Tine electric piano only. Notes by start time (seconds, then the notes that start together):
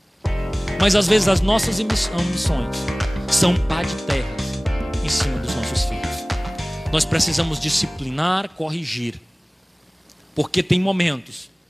0.24 G3 C4 D#4 F4 A4
1.07 G3 C4 D#4 F4 C5
2.45 G3 C4 D#4 A#4 D5
3.27 G3 C4 D#4 A#4 D5
4.65 A3 C4 D4 F4 A4
5.47 A3 C4 D4 F4 C5
6.85 G3 A#3 D4 F4 A5
7.68 G3 A#3 D4 F4 A5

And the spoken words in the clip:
Mas às vezes as nossas missões são pá de terras em cima dos nossos filhos. Nós precisamos disciplinar, corrigir. Porque tem momentos